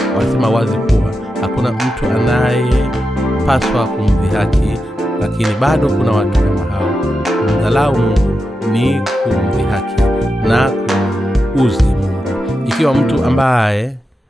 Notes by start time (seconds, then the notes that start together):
Already playing: G3 A#3 E5 D6
0.00 C4 D4 E4 A#4
0.21 C3, clap, closed hi-hat
0.44 closed hi-hat
0.66 G3 A3 C4 E4 A4, closed hi-hat
0.89 A1 A4 G5 C6, kick, closed hi-hat
1.12 closed hi-hat
1.34 G3 A3 C4 E4 A4, closed hi-hat
1.57 A2, closed hi-hat
1.81 clap, closed hi-hat
2.02 G2 G3 A3 C4 E4 A4, closed hi-hat
2.26 D2, closed hi-hat
2.49 closed hi-hat
2.70 G3 A3 C4 E4 A4, kick, closed hi-hat
2.94 C2, clap, closed hi-hat
3.16 G3 A3 C4 E4 G4, closed hi-hat
3.39 E2, closed hi-hat
3.61 G3 A3 C4 E4 A4, clap, closed hi-hat
3.86 closed hi-hat
4.08 E2, kick, closed hi-hat
4.29 A1 F3 C4 D4 E4 A4, closed hi-hat
4.53 D2 C5 E6, kick, closed hi-hat
4.76 closed hi-hat
4.97 F3 C4 D4 E4 A4, closed hi-hat
5.21 A1, closed hi-hat
5.44 clap, closed hi-hat
5.66 C2 F3 C4 D4 E4 A4, closed hi-hat
5.89 G2 F4, closed hi-hat
6.12 F4, closed hi-hat
6.34 F3 C4 D4 E4 A4 F6, kick, closed hi-hat
6.57 D2, closed hi-hat
6.79 F3 C4 D4 E4 G4
7.03 D2, closed hi-hat
7.25 F3 C4 D4 E4 A4, clap, closed hi-hat
7.49 A1, clap, closed hi-hat
7.71 A4, closed hi-hat
7.93 G3 A#3 D4 F4 A4 A#4, closed hi-hat
8.16 G1 G4 G5, kick, closed hi-hat
8.40 closed hi-hat
8.61 G3 A#3 D4 F4 A#4, closed hi-hat
8.85 G2 C5, closed hi-hat
9.07 clap, closed hi-hat
9.29 F2 G3 A#3 D4 F4 A#4, closed hi-hat
9.53 C2 G4, closed hi-hat
9.76 closed hi-hat
9.98 G3 A#3 D4 F4 A#4, kick, closed hi-hat
10.21 A#1, closed hi-hat
10.43 G1 G3 A#3 D4 F4 A4
10.67 closed hi-hat
10.88 G3 A#3 D4 F4 A#4, clap, closed hi-hat
11.12 closed hi-hat
11.35 kick, closed hi-hat
11.57 G3 C4 D4 E4 A#4, closed hi-hat
11.80 C2 A#3 E5 D6, kick, closed hi-hat
12.02 closed hi-hat
12.25 G3 C4 D4 E4 A#4, closed hi-hat
12.48 C3, closed hi-hat
12.71 clap, closed hi-hat
12.93 A#2 G3 C4 D4 E4 A#4, closed hi-hat
13.17 E2, closed hi-hat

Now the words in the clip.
alisema wazi kuwa hakuna mtu anayepaswa kumdhihaki lakini bado kuna watu kama hao. Kumdhalau mungu ni kumdhihaki na kumuuzi mungu. Ikiwa mtu ambaye